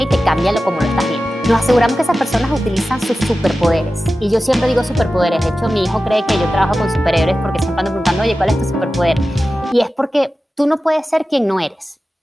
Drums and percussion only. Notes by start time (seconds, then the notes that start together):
0.11 kick, snare, closed hi-hat
0.38 snare
0.57 closed hi-hat
0.80 snare, closed hi-hat
1.00 snare, closed hi-hat
1.44 snare, closed hi-hat
1.69 snare, closed hi-hat
1.89 closed hi-hat
2.14 snare
2.32 snare, closed hi-hat
2.56 closed hi-hat
2.77 snare, closed hi-hat
3.02 snare
3.21 snare, closed hi-hat
3.44 snare, closed hi-hat
3.63 kick, closed hi-hat
4.06 kick, closed hi-hat
4.33 closed hi-hat
4.53 snare, clap, closed hi-hat
4.95 kick, closed hi-hat
5.39 kick, closed hi-hat
5.67 snare
5.85 snare, closed hi-hat
6.11 snare
6.29 snare, clap, closed hi-hat
6.73 snare, closed hi-hat
6.95 kick
7.16 kick, closed hi-hat
7.59 kick, closed hi-hat
7.86 closed hi-hat
8.06 snare, clap, closed hi-hat
8.48 kick, closed hi-hat
8.94 closed hi-hat
9.17 kick, snare
9.36 kick, snare, closed hi-hat
9.64 snare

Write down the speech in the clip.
Y te cambia lo como lo estás viendo. Nos aseguramos que esas personas utilizan sus superpoderes. Y yo siempre digo superpoderes. De hecho, mi hijo cree que yo trabajo con superhéroes porque siempre ando preguntando, oye, ¿cuál es tu superpoder? Y es porque tú no puedes ser quien no eres